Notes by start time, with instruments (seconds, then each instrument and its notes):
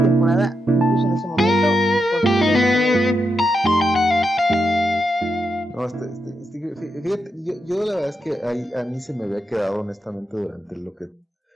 Already playing: reed electric piano C3 A#3 D4 E4
0.67 reed electric piano C3 A#3 D4 E4
0.81 reed electric piano A5
1.37 reed electric piano G2 G3 B3 F4, overdriven electric guitar A#4
2.23 reed electric piano G2 A3 B3 F4, overdriven electric guitar G4
2.41 overdriven electric guitar D#4
2.55 overdriven electric guitar B3
2.94 reed electric piano G2 A3 B3 F4
3.40 overdriven electric guitar A#5
3.54 overdriven electric guitar G5
3.64 reed electric piano F2 A3 D#4 G4, overdriven electric guitar C6
3.81 overdriven electric guitar G5
3.96 overdriven electric guitar F#5
4.10 overdriven electric guitar F5
4.24 overdriven electric guitar G5
4.39 overdriven electric guitar F5
4.50 reed electric piano F2 A3 D#4 G4, overdriven electric guitar F5
5.21 reed electric piano F2 A3 D#4 F4
5.92 reed electric piano C3 A#3 D4 E4
6.76 reed electric piano C3 A#3 D4 E4
7.48 reed electric piano C3 A#3 D4 E4
7.94 overdriven electric guitar A#5
8.07 overdriven electric guitar G5
8.18 reed electric piano G2 A3 B3 F4, overdriven electric guitar A#5
8.35 overdriven electric guitar G5
8.49 overdriven electric guitar F5
8.64 overdriven electric guitar F5
8.80 overdriven electric guitar G5
8.94 overdriven electric guitar F5
9.03 reed electric piano G2 A3 B3 F4
9.08 overdriven electric guitar F5
9.74 reed electric piano G2 A3 B3 F4
9.90 reed electric piano D5
10.18 reed electric piano G5